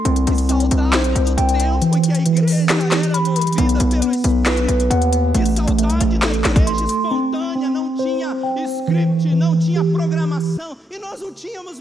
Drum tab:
HH |x-x-x-x-x-x-x---x-x-x-x-x-x-x---|x-x-x-x-x-x-o---x-x-x-x-x-x-xxxx|x-x-x-x-x-x-x---x-x-x-x-x-x-x---|x-x-x-x-x-x-x---x-x-x-x-x-x-x---|
CP |----------------x---------------|----------------x---x-----------|----------------x---------------|----------------x---x-----------|
SD |----------------o---------------|----------------o---o-----------|----------------o---------------|----------------o---o-----------|
BD |--------------------------------|--------------------------------|--------------------------------|----------------------o---------|

HH |--------------------------------|--------------------------------|
CP |--------------------------------|--------------------------------|
SD |--------------------------------|--------------------------------|
BD |--------------------------------|--------------------------------|